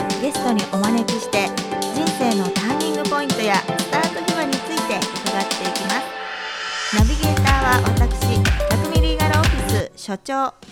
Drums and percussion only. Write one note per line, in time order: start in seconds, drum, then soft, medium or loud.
0.10 snare medium
0.10 closed hi-hat medium
0.24 closed hi-hat soft
0.35 closed hi-hat medium
0.35 open hi-hat loud
0.49 closed hi-hat medium
0.59 snare loud
0.59 snare medium
0.59 closed hi-hat medium
0.73 closed hi-hat soft
0.84 snare soft
0.84 closed hi-hat medium
0.84 open hi-hat loud
0.98 closed hi-hat medium
1.08 snare medium
1.08 closed hi-hat medium
1.22 closed hi-hat soft
1.33 snare soft
1.33 closed hi-hat medium
1.33 open hi-hat loud
1.47 closed hi-hat soft
1.47 closed hi-hat medium
1.57 snare loud
1.57 snare medium
1.57 closed hi-hat medium
1.71 closed hi-hat soft
1.82 closed hi-hat medium
1.82 open hi-hat loud
1.96 closed hi-hat medium
2.07 snare medium
2.07 closed hi-hat medium
2.21 closed hi-hat soft
2.31 closed hi-hat medium
2.31 open hi-hat loud
2.45 snare soft
2.45 closed hi-hat medium
2.56 snare loud
2.56 snare medium
2.56 closed hi-hat medium
2.70 closed hi-hat soft
2.80 closed hi-hat medium
2.80 open hi-hat loud
2.94 closed hi-hat medium
3.05 snare medium
3.05 closed hi-hat medium
3.19 closed hi-hat soft
3.30 snare soft
3.30 snare medium
3.30 closed hi-hat medium
3.30 open hi-hat loud
3.44 closed hi-hat medium
3.54 snare loud
3.54 snare medium
3.54 closed hi-hat medium
3.68 closed hi-hat soft
3.79 snare soft
3.79 snare medium
3.79 closed hi-hat medium
3.79 open hi-hat loud
3.93 closed hi-hat medium
4.03 snare medium
4.03 closed hi-hat medium
4.17 closed hi-hat soft
4.28 snare medium
4.28 closed hi-hat medium
4.28 open hi-hat loud
4.42 closed hi-hat soft
4.53 snare loud
4.53 snare medium
4.53 closed hi-hat medium
4.67 closed hi-hat soft
4.77 snare medium
4.77 snare soft
4.77 closed hi-hat medium
4.77 open hi-hat loud
4.91 closed hi-hat medium
5.02 snare medium
5.02 closed hi-hat medium
5.16 snare medium
5.16 closed hi-hat soft
5.26 snare medium
5.26 snare soft
5.26 closed hi-hat medium
5.26 open hi-hat loud
5.40 snare medium
5.40 closed hi-hat soft
5.51 snare loud
5.51 closed hi-hat medium
5.65 snare medium
5.65 closed hi-hat soft
5.76 snare loud
5.76 closed hi-hat medium
5.76 open hi-hat loud
5.89 snare medium
5.89 closed hi-hat medium
6.98 kick loud
6.98 closed hi-hat medium
6.98 crash loud
6.98 tambourine medium
6.98 shaker soft
7.13 tambourine soft
7.23 snare soft
7.23 closed hi-hat medium
7.23 open hi-hat loud
7.23 high conga loud
7.23 shaker medium
7.37 finger snap medium
7.37 closed hi-hat medium
7.37 tambourine medium
7.37 shaker soft
7.47 kick loud
7.47 snare loud
7.47 clap loud
7.47 closed hi-hat medium
7.47 tambourine medium
7.47 shaker soft
7.61 closed hi-hat soft
7.61 tambourine soft
7.61 high conga medium
7.72 snare soft
7.72 closed hi-hat medium
7.72 open hi-hat loud
7.72 shaker medium
7.86 finger snap medium
7.86 closed hi-hat medium
7.86 tambourine medium
7.86 shaker soft
7.97 kick loud
7.97 closed hi-hat medium
7.97 tambourine medium
7.97 high conga medium
7.97 shaker soft
8.11 closed hi-hat soft
8.11 tambourine soft
8.21 closed hi-hat medium
8.21 open hi-hat loud
8.21 shaker medium
8.35 closed hi-hat medium
8.35 tambourine medium
8.35 high conga medium
8.35 shaker soft
8.46 kick loud
8.46 snare loud
8.46 clap loud
8.46 closed hi-hat medium
8.46 tambourine medium
8.46 shaker soft
8.60 closed hi-hat soft
8.60 tambourine soft
8.60 shaker soft
8.70 finger snap medium
8.70 snare soft
8.70 closed hi-hat medium
8.70 open hi-hat loud
8.70 high conga loud
8.70 shaker medium
8.84 closed hi-hat medium
8.84 tambourine medium
8.84 shaker soft
8.95 kick loud
8.95 closed hi-hat medium
8.95 tambourine medium
8.95 shaker soft
9.09 tambourine soft
9.20 snare soft
9.20 closed hi-hat medium
9.20 open hi-hat loud
9.20 high conga loud
9.20 shaker medium
9.34 finger snap medium
9.34 clap soft
9.34 closed hi-hat soft
9.34 closed hi-hat medium
9.34 tambourine medium
9.34 shaker soft
9.44 kick loud
9.44 snare loud
9.44 clap loud
9.44 closed hi-hat medium
9.44 shaker soft
9.58 closed hi-hat soft
9.58 tambourine soft
9.58 high conga medium
9.69 closed hi-hat medium
9.69 open hi-hat loud
9.69 shaker medium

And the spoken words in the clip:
ゲストにお招きして人生のターニングポイントやスタート秘話について伺っていきます。ナビゲーターは私匠リーガルオフィス所長